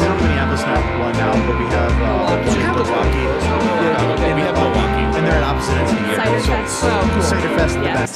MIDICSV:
0, 0, Header, 1, 6, 480
1, 0, Start_track
1, 0, Tempo, 568720
1, 641, Time_signature, 4, 2, 24, 8
1, 6800, End_track
2, 0, Start_track
2, 0, Title_t, "Clean electric guitar"
2, 0, Program_c, 0, 27
2, 14, Note_on_c, 0, 67, 83
2, 176, Note_off_c, 0, 67, 0
2, 176, Note_on_c, 0, 64, 72
2, 324, Note_off_c, 0, 64, 0
2, 349, Note_on_c, 0, 60, 82
2, 1266, Note_off_c, 0, 60, 0
2, 2423, Note_on_c, 0, 67, 70
2, 2427, Note_on_c, 0, 72, 72
2, 2568, Note_off_c, 0, 72, 0
2, 2572, Note_off_c, 0, 67, 0
2, 2585, Note_on_c, 0, 67, 63
2, 2590, Note_on_c, 0, 72, 78
2, 2722, Note_off_c, 0, 67, 0
2, 2731, Note_off_c, 0, 72, 0
2, 2746, Note_on_c, 0, 67, 66
2, 2753, Note_on_c, 0, 72, 81
2, 2883, Note_off_c, 0, 67, 0
2, 2887, Note_on_c, 0, 64, 70
2, 2892, Note_off_c, 0, 72, 0
2, 2895, Note_on_c, 0, 69, 78
2, 3032, Note_off_c, 0, 64, 0
2, 3043, Note_off_c, 0, 69, 0
2, 3060, Note_on_c, 0, 64, 75
2, 3065, Note_on_c, 0, 69, 82
2, 3200, Note_off_c, 0, 64, 0
2, 3207, Note_off_c, 0, 69, 0
2, 3218, Note_on_c, 0, 64, 68
2, 3225, Note_on_c, 0, 69, 79
2, 3359, Note_off_c, 0, 64, 0
2, 3368, Note_off_c, 0, 69, 0
2, 3377, Note_on_c, 0, 63, 72
2, 3386, Note_on_c, 0, 67, 90
2, 3518, Note_off_c, 0, 63, 0
2, 3529, Note_off_c, 0, 67, 0
2, 3537, Note_on_c, 0, 63, 69
2, 3543, Note_on_c, 0, 67, 82
2, 3678, Note_off_c, 0, 63, 0
2, 3687, Note_off_c, 0, 67, 0
2, 3694, Note_on_c, 0, 63, 63
2, 3699, Note_on_c, 0, 67, 68
2, 3836, Note_off_c, 0, 63, 0
2, 3845, Note_off_c, 0, 67, 0
2, 3854, Note_on_c, 0, 67, 100
2, 4779, Note_off_c, 0, 67, 0
2, 5307, Note_on_c, 0, 72, 96
2, 5776, Note_off_c, 0, 72, 0
2, 5776, Note_on_c, 0, 70, 80
2, 6391, Note_off_c, 0, 70, 0
2, 6412, Note_on_c, 0, 65, 80
2, 6570, Note_off_c, 0, 65, 0
2, 6570, Note_on_c, 0, 67, 70
2, 6800, Note_off_c, 0, 67, 0
2, 6800, End_track
3, 0, Start_track
3, 0, Title_t, "Upright piano"
3, 0, Program_c, 1, 0
3, 1, Note_on_c, 1, 74, 79
3, 81, Note_off_c, 1, 74, 0
3, 484, Note_on_c, 1, 70, 41
3, 489, Note_on_c, 1, 74, 50
3, 522, Note_off_c, 1, 70, 0
3, 524, Note_off_c, 1, 74, 0
3, 568, Note_on_c, 1, 67, 63
3, 571, Note_on_c, 1, 64, 69
3, 572, Note_on_c, 1, 70, 58
3, 575, Note_on_c, 1, 74, 65
3, 644, Note_off_c, 1, 67, 0
3, 646, Note_off_c, 1, 64, 0
3, 647, Note_off_c, 1, 70, 0
3, 648, Note_off_c, 1, 74, 0
3, 964, Note_on_c, 1, 69, 42
3, 968, Note_on_c, 1, 72, 48
3, 1001, Note_off_c, 1, 69, 0
3, 1004, Note_off_c, 1, 72, 0
3, 1042, Note_on_c, 1, 63, 73
3, 1044, Note_on_c, 1, 67, 68
3, 1048, Note_on_c, 1, 69, 74
3, 1049, Note_on_c, 1, 72, 88
3, 1121, Note_off_c, 1, 63, 0
3, 1122, Note_off_c, 1, 67, 0
3, 1124, Note_off_c, 1, 69, 0
3, 1125, Note_off_c, 1, 72, 0
3, 1436, Note_on_c, 1, 63, 75
3, 1439, Note_on_c, 1, 67, 74
3, 1442, Note_on_c, 1, 69, 72
3, 1444, Note_on_c, 1, 72, 83
3, 1518, Note_off_c, 1, 63, 0
3, 1520, Note_off_c, 1, 67, 0
3, 1521, Note_off_c, 1, 69, 0
3, 1522, Note_off_c, 1, 72, 0
3, 1914, Note_on_c, 1, 63, 83
3, 1916, Note_on_c, 1, 67, 83
3, 1924, Note_on_c, 1, 69, 74
3, 1925, Note_on_c, 1, 72, 89
3, 1997, Note_off_c, 1, 63, 0
3, 1998, Note_off_c, 1, 67, 0
3, 2002, Note_off_c, 1, 69, 0
3, 2002, Note_off_c, 1, 72, 0
3, 2392, Note_on_c, 1, 69, 46
3, 2399, Note_on_c, 1, 72, 44
3, 2436, Note_off_c, 1, 69, 0
3, 2439, Note_off_c, 1, 72, 0
3, 2479, Note_on_c, 1, 63, 69
3, 2484, Note_on_c, 1, 67, 66
3, 2487, Note_on_c, 1, 72, 74
3, 2488, Note_on_c, 1, 69, 65
3, 2560, Note_off_c, 1, 63, 0
3, 2562, Note_off_c, 1, 67, 0
3, 2564, Note_off_c, 1, 69, 0
3, 2564, Note_off_c, 1, 72, 0
3, 2879, Note_on_c, 1, 67, 38
3, 2889, Note_on_c, 1, 70, 48
3, 2919, Note_off_c, 1, 67, 0
3, 2924, Note_off_c, 1, 70, 0
3, 2961, Note_on_c, 1, 62, 69
3, 2963, Note_on_c, 1, 64, 59
3, 2964, Note_on_c, 1, 67, 58
3, 2968, Note_on_c, 1, 70, 77
3, 3041, Note_off_c, 1, 62, 0
3, 3042, Note_off_c, 1, 64, 0
3, 3042, Note_off_c, 1, 67, 0
3, 3044, Note_off_c, 1, 70, 0
3, 3357, Note_on_c, 1, 62, 61
3, 3359, Note_on_c, 1, 64, 63
3, 3362, Note_on_c, 1, 67, 62
3, 3365, Note_on_c, 1, 70, 70
3, 3439, Note_off_c, 1, 62, 0
3, 3440, Note_off_c, 1, 64, 0
3, 3441, Note_off_c, 1, 67, 0
3, 3443, Note_off_c, 1, 70, 0
3, 3836, Note_on_c, 1, 62, 75
3, 3838, Note_on_c, 1, 64, 64
3, 3842, Note_on_c, 1, 67, 65
3, 3842, Note_on_c, 1, 70, 83
3, 3918, Note_off_c, 1, 62, 0
3, 3919, Note_off_c, 1, 64, 0
3, 3921, Note_off_c, 1, 67, 0
3, 3921, Note_off_c, 1, 70, 0
3, 4321, Note_on_c, 1, 67, 44
3, 4324, Note_on_c, 1, 70, 50
3, 4361, Note_off_c, 1, 67, 0
3, 4362, Note_off_c, 1, 70, 0
3, 4407, Note_on_c, 1, 62, 65
3, 4408, Note_on_c, 1, 64, 60
3, 4410, Note_on_c, 1, 67, 63
3, 4414, Note_on_c, 1, 70, 66
3, 4484, Note_off_c, 1, 62, 0
3, 4485, Note_off_c, 1, 64, 0
3, 4486, Note_off_c, 1, 67, 0
3, 4488, Note_off_c, 1, 70, 0
3, 4795, Note_on_c, 1, 67, 53
3, 4802, Note_on_c, 1, 70, 50
3, 4838, Note_off_c, 1, 67, 0
3, 4841, Note_off_c, 1, 70, 0
3, 4875, Note_on_c, 1, 62, 80
3, 4878, Note_on_c, 1, 67, 72
3, 4880, Note_on_c, 1, 64, 66
3, 4882, Note_on_c, 1, 70, 83
3, 4958, Note_off_c, 1, 62, 0
3, 4960, Note_off_c, 1, 67, 0
3, 4961, Note_off_c, 1, 64, 0
3, 4962, Note_off_c, 1, 70, 0
3, 5279, Note_on_c, 1, 62, 69
3, 5283, Note_on_c, 1, 64, 59
3, 5285, Note_on_c, 1, 67, 56
3, 5286, Note_on_c, 1, 70, 75
3, 5361, Note_off_c, 1, 62, 0
3, 5363, Note_off_c, 1, 64, 0
3, 5363, Note_off_c, 1, 67, 0
3, 5364, Note_off_c, 1, 70, 0
3, 5749, Note_on_c, 1, 62, 63
3, 5752, Note_on_c, 1, 64, 61
3, 5752, Note_on_c, 1, 67, 66
3, 5759, Note_on_c, 1, 69, 80
3, 5836, Note_off_c, 1, 62, 0
3, 5837, Note_off_c, 1, 64, 0
3, 5837, Note_off_c, 1, 67, 0
3, 5840, Note_off_c, 1, 69, 0
3, 6244, Note_on_c, 1, 67, 45
3, 6248, Note_on_c, 1, 70, 47
3, 6283, Note_off_c, 1, 67, 0
3, 6285, Note_off_c, 1, 70, 0
3, 6322, Note_on_c, 1, 62, 63
3, 6323, Note_on_c, 1, 64, 63
3, 6326, Note_on_c, 1, 67, 57
3, 6328, Note_on_c, 1, 70, 75
3, 6403, Note_off_c, 1, 62, 0
3, 6403, Note_off_c, 1, 64, 0
3, 6405, Note_off_c, 1, 67, 0
3, 6406, Note_off_c, 1, 70, 0
3, 6716, Note_on_c, 1, 67, 41
3, 6723, Note_on_c, 1, 69, 48
3, 6759, Note_off_c, 1, 67, 0
3, 6763, Note_off_c, 1, 69, 0
3, 6800, End_track
4, 0, Start_track
4, 0, Title_t, "Overdriven electric guitar"
4, 0, Program_c, 2, 29
4, 0, Note_on_c, 2, 48, 57
4, 6, Note_on_c, 2, 55, 78
4, 145, Note_off_c, 2, 48, 0
4, 148, Note_off_c, 2, 55, 0
4, 161, Note_on_c, 2, 48, 78
4, 166, Note_on_c, 2, 57, 91
4, 448, Note_off_c, 2, 48, 0
4, 450, Note_off_c, 2, 57, 0
4, 480, Note_on_c, 2, 48, 70
4, 484, Note_on_c, 2, 57, 74
4, 625, Note_off_c, 2, 48, 0
4, 627, Note_off_c, 2, 57, 0
4, 640, Note_on_c, 2, 41, 83
4, 645, Note_on_c, 2, 48, 86
4, 927, Note_off_c, 2, 41, 0
4, 929, Note_off_c, 2, 48, 0
4, 960, Note_on_c, 2, 41, 68
4, 966, Note_on_c, 2, 48, 78
4, 1104, Note_off_c, 2, 41, 0
4, 1107, Note_off_c, 2, 48, 0
4, 1122, Note_on_c, 2, 41, 77
4, 1126, Note_on_c, 2, 50, 91
4, 1408, Note_off_c, 2, 41, 0
4, 1410, Note_off_c, 2, 50, 0
4, 1438, Note_on_c, 2, 41, 73
4, 1443, Note_on_c, 2, 50, 82
4, 1583, Note_off_c, 2, 41, 0
4, 1586, Note_off_c, 2, 50, 0
4, 1603, Note_on_c, 2, 41, 66
4, 1606, Note_on_c, 2, 48, 92
4, 1888, Note_off_c, 2, 41, 0
4, 1890, Note_off_c, 2, 48, 0
4, 1917, Note_on_c, 2, 41, 67
4, 1920, Note_on_c, 2, 48, 72
4, 2063, Note_off_c, 2, 41, 0
4, 2064, Note_off_c, 2, 48, 0
4, 2084, Note_on_c, 2, 41, 77
4, 2088, Note_on_c, 2, 50, 102
4, 2369, Note_off_c, 2, 41, 0
4, 2371, Note_off_c, 2, 50, 0
4, 2404, Note_on_c, 2, 41, 71
4, 2411, Note_on_c, 2, 50, 74
4, 2546, Note_off_c, 2, 41, 0
4, 2550, Note_off_c, 2, 50, 0
4, 2560, Note_on_c, 2, 48, 80
4, 2564, Note_on_c, 2, 55, 94
4, 2847, Note_off_c, 2, 48, 0
4, 2849, Note_off_c, 2, 55, 0
4, 2882, Note_on_c, 2, 48, 69
4, 2887, Note_on_c, 2, 55, 82
4, 3025, Note_off_c, 2, 48, 0
4, 3028, Note_off_c, 2, 55, 0
4, 3043, Note_on_c, 2, 48, 84
4, 3048, Note_on_c, 2, 57, 89
4, 3328, Note_off_c, 2, 48, 0
4, 3331, Note_off_c, 2, 57, 0
4, 3360, Note_on_c, 2, 48, 76
4, 3364, Note_on_c, 2, 57, 84
4, 3505, Note_off_c, 2, 48, 0
4, 3507, Note_off_c, 2, 57, 0
4, 3518, Note_on_c, 2, 48, 72
4, 3522, Note_on_c, 2, 55, 78
4, 3806, Note_off_c, 2, 48, 0
4, 3808, Note_off_c, 2, 55, 0
4, 3839, Note_on_c, 2, 48, 66
4, 3845, Note_on_c, 2, 55, 71
4, 3984, Note_off_c, 2, 48, 0
4, 3987, Note_off_c, 2, 55, 0
4, 4001, Note_on_c, 2, 48, 84
4, 4007, Note_on_c, 2, 57, 90
4, 4288, Note_off_c, 2, 48, 0
4, 4291, Note_off_c, 2, 57, 0
4, 4324, Note_on_c, 2, 48, 71
4, 4327, Note_on_c, 2, 57, 75
4, 4467, Note_off_c, 2, 48, 0
4, 4468, Note_off_c, 2, 57, 0
4, 4481, Note_on_c, 2, 48, 87
4, 4484, Note_on_c, 2, 55, 95
4, 4768, Note_off_c, 2, 48, 0
4, 4770, Note_off_c, 2, 55, 0
4, 4804, Note_on_c, 2, 48, 72
4, 4806, Note_on_c, 2, 55, 70
4, 4947, Note_off_c, 2, 48, 0
4, 4948, Note_off_c, 2, 55, 0
4, 4964, Note_on_c, 2, 48, 81
4, 4968, Note_on_c, 2, 57, 89
4, 5250, Note_off_c, 2, 48, 0
4, 5252, Note_off_c, 2, 57, 0
4, 5285, Note_on_c, 2, 48, 78
4, 5288, Note_on_c, 2, 57, 80
4, 5428, Note_off_c, 2, 48, 0
4, 5429, Note_off_c, 2, 57, 0
4, 5447, Note_on_c, 2, 48, 75
4, 5451, Note_on_c, 2, 55, 76
4, 5732, Note_off_c, 2, 48, 0
4, 5734, Note_off_c, 2, 55, 0
4, 5763, Note_on_c, 2, 48, 67
4, 5766, Note_on_c, 2, 55, 71
4, 5907, Note_off_c, 2, 48, 0
4, 5909, Note_off_c, 2, 55, 0
4, 5921, Note_on_c, 2, 48, 82
4, 5927, Note_on_c, 2, 57, 88
4, 6209, Note_off_c, 2, 48, 0
4, 6212, Note_off_c, 2, 57, 0
4, 6243, Note_on_c, 2, 48, 65
4, 6247, Note_on_c, 2, 57, 66
4, 6388, Note_off_c, 2, 48, 0
4, 6390, Note_off_c, 2, 57, 0
4, 6407, Note_on_c, 2, 41, 70
4, 6409, Note_on_c, 2, 48, 90
4, 6692, Note_off_c, 2, 41, 0
4, 6693, Note_off_c, 2, 48, 0
4, 6720, Note_on_c, 2, 41, 66
4, 6726, Note_on_c, 2, 48, 78
4, 6800, Note_off_c, 2, 41, 0
4, 6800, Note_off_c, 2, 48, 0
4, 6800, End_track
5, 0, Start_track
5, 0, Title_t, "Fingered electric bass"
5, 0, Program_c, 3, 33
5, 0, Note_on_c, 3, 41, 87
5, 101, Note_off_c, 3, 41, 0
5, 157, Note_on_c, 3, 40, 78
5, 462, Note_off_c, 3, 40, 0
5, 639, Note_on_c, 3, 29, 92
5, 841, Note_off_c, 3, 29, 0
5, 954, Note_on_c, 3, 33, 78
5, 1057, Note_off_c, 3, 33, 0
5, 1118, Note_on_c, 3, 36, 82
5, 1320, Note_off_c, 3, 36, 0
5, 1437, Note_on_c, 3, 39, 73
5, 1540, Note_off_c, 3, 39, 0
5, 1598, Note_on_c, 3, 36, 78
5, 1800, Note_off_c, 3, 36, 0
5, 1921, Note_on_c, 3, 34, 84
5, 2022, Note_off_c, 3, 34, 0
5, 2079, Note_on_c, 3, 29, 84
5, 2383, Note_off_c, 3, 29, 0
5, 2561, Note_on_c, 3, 36, 90
5, 2762, Note_off_c, 3, 36, 0
5, 2876, Note_on_c, 3, 40, 91
5, 2979, Note_off_c, 3, 40, 0
5, 3038, Note_on_c, 3, 43, 81
5, 3240, Note_off_c, 3, 43, 0
5, 3355, Note_on_c, 3, 46, 82
5, 3458, Note_off_c, 3, 46, 0
5, 3520, Note_on_c, 3, 43, 77
5, 3722, Note_off_c, 3, 43, 0
5, 3835, Note_on_c, 3, 41, 88
5, 3939, Note_off_c, 3, 41, 0
5, 4001, Note_on_c, 3, 36, 80
5, 4305, Note_off_c, 3, 36, 0
5, 4480, Note_on_c, 3, 36, 87
5, 4682, Note_off_c, 3, 36, 0
5, 4793, Note_on_c, 3, 40, 83
5, 4897, Note_off_c, 3, 40, 0
5, 4949, Note_on_c, 3, 43, 92
5, 5155, Note_off_c, 3, 43, 0
5, 5270, Note_on_c, 3, 46, 69
5, 5375, Note_off_c, 3, 46, 0
5, 5444, Note_on_c, 3, 43, 72
5, 5645, Note_off_c, 3, 43, 0
5, 5752, Note_on_c, 3, 41, 93
5, 5857, Note_off_c, 3, 41, 0
5, 5920, Note_on_c, 3, 40, 89
5, 6225, Note_off_c, 3, 40, 0
5, 6400, Note_on_c, 3, 29, 87
5, 6603, Note_off_c, 3, 29, 0
5, 6716, Note_on_c, 3, 33, 83
5, 6800, Note_off_c, 3, 33, 0
5, 6800, End_track
6, 0, Start_track
6, 0, Title_t, "Drums"
6, 158, Note_on_c, 9, 36, 71
6, 160, Note_on_c, 9, 42, 88
6, 173, Note_on_c, 9, 38, 99
6, 243, Note_off_c, 9, 36, 0
6, 244, Note_off_c, 9, 42, 0
6, 257, Note_off_c, 9, 38, 0
6, 476, Note_on_c, 9, 42, 64
6, 560, Note_off_c, 9, 42, 0
6, 637, Note_on_c, 9, 42, 77
6, 639, Note_on_c, 9, 36, 98
6, 651, Note_on_c, 9, 38, 33
6, 722, Note_off_c, 9, 42, 0
6, 723, Note_off_c, 9, 36, 0
6, 735, Note_off_c, 9, 38, 0
6, 959, Note_on_c, 9, 42, 62
6, 1044, Note_off_c, 9, 42, 0
6, 1118, Note_on_c, 9, 42, 81
6, 1132, Note_on_c, 9, 38, 93
6, 1203, Note_off_c, 9, 42, 0
6, 1216, Note_off_c, 9, 38, 0
6, 1437, Note_on_c, 9, 42, 58
6, 1521, Note_off_c, 9, 42, 0
6, 1596, Note_on_c, 9, 42, 82
6, 1598, Note_on_c, 9, 36, 115
6, 1680, Note_off_c, 9, 42, 0
6, 1683, Note_off_c, 9, 36, 0
6, 1918, Note_on_c, 9, 42, 60
6, 2002, Note_off_c, 9, 42, 0
6, 2080, Note_on_c, 9, 36, 77
6, 2081, Note_on_c, 9, 42, 83
6, 2095, Note_on_c, 9, 38, 102
6, 2164, Note_off_c, 9, 36, 0
6, 2165, Note_off_c, 9, 42, 0
6, 2179, Note_off_c, 9, 38, 0
6, 2399, Note_on_c, 9, 42, 60
6, 2483, Note_off_c, 9, 42, 0
6, 2560, Note_on_c, 9, 42, 78
6, 2561, Note_on_c, 9, 36, 104
6, 2645, Note_off_c, 9, 36, 0
6, 2645, Note_off_c, 9, 42, 0
6, 2883, Note_on_c, 9, 42, 58
6, 2897, Note_on_c, 9, 38, 30
6, 2968, Note_off_c, 9, 42, 0
6, 2981, Note_off_c, 9, 38, 0
6, 3040, Note_on_c, 9, 42, 79
6, 3053, Note_on_c, 9, 38, 102
6, 3124, Note_off_c, 9, 42, 0
6, 3138, Note_off_c, 9, 38, 0
6, 3361, Note_on_c, 9, 42, 64
6, 3446, Note_off_c, 9, 42, 0
6, 3522, Note_on_c, 9, 36, 108
6, 3522, Note_on_c, 9, 42, 79
6, 3535, Note_on_c, 9, 38, 32
6, 3606, Note_off_c, 9, 42, 0
6, 3607, Note_off_c, 9, 36, 0
6, 3620, Note_off_c, 9, 38, 0
6, 3843, Note_on_c, 9, 42, 71
6, 3927, Note_off_c, 9, 42, 0
6, 4001, Note_on_c, 9, 42, 88
6, 4002, Note_on_c, 9, 36, 73
6, 4015, Note_on_c, 9, 38, 95
6, 4086, Note_off_c, 9, 42, 0
6, 4087, Note_off_c, 9, 36, 0
6, 4099, Note_off_c, 9, 38, 0
6, 4323, Note_on_c, 9, 42, 72
6, 4408, Note_off_c, 9, 42, 0
6, 4481, Note_on_c, 9, 42, 81
6, 4483, Note_on_c, 9, 36, 104
6, 4495, Note_on_c, 9, 38, 32
6, 4566, Note_off_c, 9, 42, 0
6, 4567, Note_off_c, 9, 36, 0
6, 4579, Note_off_c, 9, 38, 0
6, 4803, Note_on_c, 9, 42, 65
6, 4887, Note_off_c, 9, 42, 0
6, 4961, Note_on_c, 9, 42, 78
6, 4974, Note_on_c, 9, 38, 102
6, 5045, Note_off_c, 9, 42, 0
6, 5059, Note_off_c, 9, 38, 0
6, 5281, Note_on_c, 9, 42, 60
6, 5365, Note_off_c, 9, 42, 0
6, 5442, Note_on_c, 9, 42, 85
6, 5443, Note_on_c, 9, 36, 119
6, 5527, Note_off_c, 9, 36, 0
6, 5527, Note_off_c, 9, 42, 0
6, 5762, Note_on_c, 9, 42, 59
6, 5846, Note_off_c, 9, 42, 0
6, 5918, Note_on_c, 9, 42, 75
6, 5921, Note_on_c, 9, 36, 75
6, 5931, Note_on_c, 9, 38, 101
6, 6002, Note_off_c, 9, 42, 0
6, 6006, Note_off_c, 9, 36, 0
6, 6016, Note_off_c, 9, 38, 0
6, 6240, Note_on_c, 9, 42, 63
6, 6324, Note_off_c, 9, 42, 0
6, 6399, Note_on_c, 9, 42, 73
6, 6402, Note_on_c, 9, 36, 105
6, 6484, Note_off_c, 9, 42, 0
6, 6486, Note_off_c, 9, 36, 0
6, 6719, Note_on_c, 9, 42, 56
6, 6800, Note_off_c, 9, 42, 0
6, 6800, End_track
0, 0, End_of_file